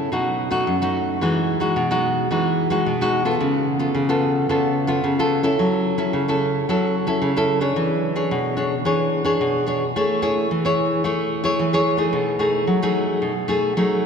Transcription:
0.12 0.64 B2 medium
0.12 0.49 A3 soft
0.12 0.49 D#4 soft
0.12 0.49 F#4 medium
0.51 0.75 A3 medium
0.51 0.75 D#4 medium
0.51 0.75 F#4 medium
0.67 1.19 F#2 medium
0.82 1.18 A3 medium
0.82 1.18 D#4 medium
0.82 1.18 F#4 medium
1.21 1.73 E3 medium
1.21 1.58 G#3 medium
1.21 1.58 D#4 medium
1.21 1.59 F#4 medium
1.60 1.84 G#3 medium
1.60 1.85 D#4 medium
1.60 1.84 F#4 medium
1.76 2.28 B2 medium
1.91 2.27 G#3 medium
1.91 2.27 D#4 medium
1.91 2.27 F#4 medium
2.31 2.83 E3 medium
2.31 2.67 G#3 medium
2.31 2.68 D#4 medium
2.31 2.68 F#4 medium
2.70 2.94 G#3 medium
2.70 2.94 D#4 medium
2.70 2.94 F#4 medium
2.86 3.38 B2 medium
3.01 3.23 G#3 medium
3.01 3.23 D#4 medium
3.01 3.23 F#4 medium
3.25 3.76 B3 medium
3.25 3.76 F4 medium
3.25 3.76 A4 medium
3.41 3.92 C#3 medium
3.79 4.03 B3 medium
3.79 4.03 F4 medium
3.79 4.03 A4 medium
3.95 4.46 C#3 medium
4.09 4.45 B3 medium
4.09 4.45 F4 medium
4.09 4.46 A4 medium
4.49 5.01 C#3 medium
4.49 4.86 B3 medium
4.49 4.86 F4 medium
4.49 4.86 A4 medium
4.87 5.12 B3 medium
4.87 5.12 F4 medium
4.87 5.12 A4 medium
5.04 5.56 C#3 medium
5.19 5.41 B3 medium
5.19 5.41 F4 medium
5.19 5.41 A4 medium
5.43 5.94 C#4 medium
5.43 5.94 E4 medium
5.43 5.95 A4 medium
5.59 6.11 F#3 medium
5.98 6.22 C#4 medium
5.98 6.21 E4 medium
5.98 6.22 A4 medium
6.13 6.65 C#3 medium
6.28 6.64 C#4 medium
6.28 6.64 E4 medium
6.28 6.65 A4 medium
6.69 7.20 F#3 medium
6.69 6.94 C#4 medium
6.69 6.94 E4 medium
6.69 6.94 A4 medium
7.07 7.31 C#4 medium
7.07 7.31 E4 medium
7.07 7.31 A4 medium
7.22 7.74 C#3 medium
7.37 7.59 C#4 medium
7.37 7.59 E4 medium
7.37 7.60 A4 medium
7.61 8.12 D4 medium
7.61 8.12 G#4 medium
7.61 8.12 C#5 medium
7.76 8.28 E3 medium
8.16 8.53 D4 medium
8.16 8.53 G#4 medium
8.16 8.54 C#5 medium
8.31 8.83 B2 medium
8.57 8.74 D4 medium
8.57 8.74 G#4 medium
8.57 8.74 C#5 medium
8.85 9.37 E3 medium
8.85 9.22 D4 medium
8.85 9.22 G#4 medium
8.85 9.23 C#5 medium
9.25 9.62 D4 medium
9.25 9.63 G#4 medium
9.25 9.63 C#5 medium
9.41 9.93 B2 medium
9.67 9.83 D4 medium
9.67 9.84 G#4 medium
9.67 9.84 C#5 medium
9.96 10.48 A3 medium
9.96 10.18 E4 medium
9.96 10.19 G#4 medium
9.96 10.19 C#5 medium
10.22 10.48 E4 medium
10.22 10.48 G#4 medium
10.22 10.48 C#5 medium
10.51 11.02 E3 medium
10.65 11.01 E4 medium
10.65 11.01 G#4 medium
10.65 11.01 C#5 medium
11.04 11.56 A3 medium
11.04 11.41 E4 medium
11.04 11.41 G#4 medium
11.04 11.41 C#5 medium
11.44 11.67 E4 medium
11.44 11.68 G#4 medium
11.44 11.68 C#5 medium
11.59 12.11 E3 medium
11.73 11.96 E4 medium
11.73 11.96 G#4 medium
11.73 11.96 C#5 medium
11.97 12.35 A3 medium
11.97 12.36 D#4 medium
11.97 12.36 G#4 medium
12.13 12.65 B2 medium
12.39 12.77 A3 medium
12.39 12.77 D#4 medium
12.39 12.77 G#4 medium
12.67 13.20 F#3 medium
12.82 13.33 A3 medium
12.82 13.33 D#4 medium
12.82 13.33 G#4 medium
13.22 13.74 B2 medium
13.48 13.72 A3 medium
13.48 13.72 D#4 medium
13.48 13.73 G#4 medium
13.77 14.05 F#3 medium
13.77 14.03 A3 medium
13.77 14.03 D#4 medium
13.77 14.03 G#4 medium

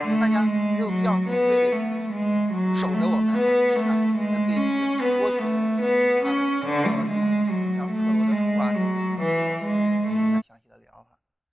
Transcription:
0.06 0.46 A3 medium
0.46 0.88 G#3 medium
0.86 1.28 F#3 medium
1.29 1.70 B3 medium
1.72 2.13 A3 medium
2.12 2.52 G#3 medium
2.52 2.93 F#3 medium
2.94 3.35 A3 medium
3.35 3.76 B3 medium
3.76 4.17 A3 medium
4.17 4.57 G#3 medium
4.57 4.99 C#4 medium
5.00 5.41 B3 medium
5.39 5.81 A3 medium
5.81 6.22 B3 medium
6.24 6.64 C#4 medium
6.65 6.85 D3 medium
6.86 7.06 A3 medium
7.07 7.47 G#3 medium
7.49 7.90 F#3 medium
7.90 8.31 A3 medium
8.31 8.74 G#3 medium
8.74 9.18 F#3 medium
9.20 9.62 E3 medium
9.62 10.06 G#3 medium
10.08 10.42 A2 soft
10.08 10.42 A3 medium

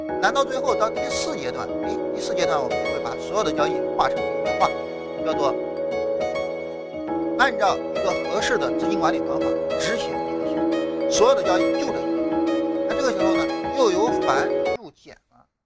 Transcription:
0.00 0.13 D#4 soft
0.00 0.13 D#5 soft
0.09 6.92 E2 medium
0.09 0.28 F#4 medium
0.09 0.28 G#5 medium
0.23 0.42 C#5 soft
0.52 0.71 C#5 medium
0.67 0.86 A4 medium
0.67 0.86 C#5 medium
0.67 0.78 F#5 medium
0.96 1.15 D#5 medium
0.96 1.07 F#5 medium
1.10 1.30 C#5 medium
1.10 1.22 C#6 soft
1.69 1.88 D#4 medium
1.69 1.88 D#5 soft
1.83 2.03 F#4 medium
1.83 2.02 G#5 medium
1.98 2.17 C#5 medium
2.27 2.46 C#5 medium
2.41 2.61 A4 medium
2.41 2.61 C#5 medium
2.41 2.53 F#5 medium
2.70 2.90 D#5 medium
2.70 2.82 F#5 medium
2.85 3.04 C#5 medium
2.85 2.96 C#6 medium
3.43 3.63 D#4 medium
3.43 3.63 D#5 medium
3.58 3.77 F#4 medium
3.58 3.77 G#5 medium
3.73 3.92 C#5 medium
4.02 4.21 C#5 medium
4.16 4.35 A4 medium
4.16 4.35 C#5 medium
4.16 4.28 F#5 medium
4.31 4.50 C#5 medium
4.45 4.64 D#5 medium
4.45 4.57 F#5 medium
4.60 4.79 C#5 medium
4.60 4.71 C#6 medium
5.18 5.37 D#4 medium
5.18 5.37 D#5 medium
5.32 5.52 F#4 medium
5.32 5.52 G#5 medium
5.48 5.67 C#5 medium
5.77 5.96 C#5 medium
5.91 6.10 A4 medium
5.91 6.10 C#5 medium
5.91 6.02 F#5 medium
6.06 6.25 C#5 medium
6.20 6.39 D#5 medium
6.20 6.32 F#5 medium
6.34 6.54 C#5 medium
6.34 6.46 C#6 soft
6.93 7.12 D#4 medium
6.93 7.12 D#5 soft
7.08 13.91 E2 medium
7.08 7.27 E4 medium
7.08 7.27 G#5 medium
7.23 7.41 C#5 medium
7.51 7.70 C#5 medium
7.66 7.85 B4 medium
7.66 7.85 C#5 medium
7.66 7.77 E5 medium
7.81 8.00 C#5 medium
7.95 8.14 D#5 medium
7.95 8.06 E5 medium
8.10 8.29 C#5 medium
8.10 8.21 C#6 medium
8.24 8.35 G#5 medium
8.39 8.58 G#5 medium
8.54 8.73 E4 medium
8.68 8.87 D#4 medium
8.68 8.87 D#5 medium
8.82 9.02 E4 medium
8.82 9.01 G#5 medium
8.97 9.16 C#5 medium
9.26 9.45 C#5 medium
9.41 9.60 B4 medium
9.41 9.60 C#5 medium
9.41 9.52 E5 medium
9.56 9.75 C#5 medium
9.70 9.89 D#5 medium
9.70 9.81 E5 medium
9.85 10.04 C#5 medium
9.85 9.96 C#6 medium
10.00 10.10 G#5 medium
10.13 10.32 G#5 medium
10.28 10.47 E4 medium
10.42 10.62 D#4 medium
10.42 10.61 D#5 medium
10.57 10.76 E4 medium
10.57 10.76 G#5 medium
10.72 10.91 C#5 medium
10.72 10.83 D#5 medium
11.01 11.20 C#5 medium
11.15 11.34 B4 medium
11.15 11.34 C#5 medium
11.15 11.27 E5 medium
11.30 11.49 C#5 medium
11.44 11.64 E4 medium
11.44 11.63 D#5 medium
11.44 11.56 E5 medium
11.58 11.78 C#5 medium
11.58 11.70 C#6 medium
11.74 11.85 G#5 medium
11.88 12.07 G#5 medium
12.03 12.22 E4 medium
12.17 12.36 D#4 medium
12.17 12.37 D#5 medium
12.32 12.51 E4 medium
12.32 12.51 G#5 medium
12.47 12.66 C#5 medium
12.47 12.58 D#5 medium
12.75 12.95 C#5 medium
12.90 13.09 B4 medium
12.90 13.09 C#5 medium
12.90 13.01 E5 medium
13.05 13.24 C#5 medium
13.19 13.38 E4 medium
13.19 13.39 D#5 medium
13.19 13.31 E5 medium
13.34 13.53 C#5 medium
13.34 13.45 C#6 medium
13.49 13.60 G#5 medium
13.64 13.82 G#5 medium
13.77 13.97 E4 medium
13.92 14.11 D#4 medium
13.92 14.12 D#5 medium
14.06 14.76 E2 medium
14.06 14.26 F#4 medium
14.06 14.26 G#5 medium
14.22 14.41 C#5 medium
14.22 14.33 D#5 medium
14.36 14.55 G#4 medium
14.50 14.69 C#5 medium
14.65 14.76 A4 medium
14.65 14.76 C#5 medium
14.65 14.76 F#5 medium

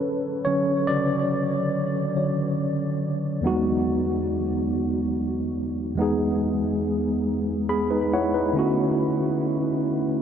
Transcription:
0.00 0.46 D3 soft
0.00 0.47 F#3 soft
0.00 0.47 C#4 medium
0.00 3.44 A4 medium
0.00 3.44 B4 medium
0.45 0.84 D3 soft
0.45 0.84 F#3 soft
0.45 0.84 C#4 medium
0.45 0.84 C#5 medium
0.87 3.39 C#3 medium
0.87 2.14 D3 soft
0.87 2.15 F#3 soft
0.87 2.53 D5 loud
2.16 2.54 D3 soft
2.16 2.54 F#3 soft
2.16 2.54 C#5 soft
3.41 5.93 E2 medium
3.41 3.49 G3 soft
3.41 5.95 B3 medium
3.46 5.96 G#3 medium
3.46 5.95 D#4 medium
3.46 5.96 F#4 medium
5.96 8.48 E2 medium
5.96 8.49 G#3 medium
5.96 7.65 B3 medium
6.00 7.66 D#4 medium
6.00 7.67 G#4 medium
7.69 7.89 B3 medium
7.69 7.89 G#4 medium
7.69 8.08 B5 medium
7.91 8.11 D#4 medium
7.91 8.10 B4 medium
8.13 8.32 E4 medium
8.13 8.32 C#5 medium
8.13 8.52 F#5 medium
8.34 8.74 D#4 medium
8.34 8.73 B4 medium
8.53 10.21 D3 medium
8.53 10.21 A3 medium
8.53 10.21 C#4 medium
8.57 10.21 E4 medium
8.57 10.21 F#4 medium

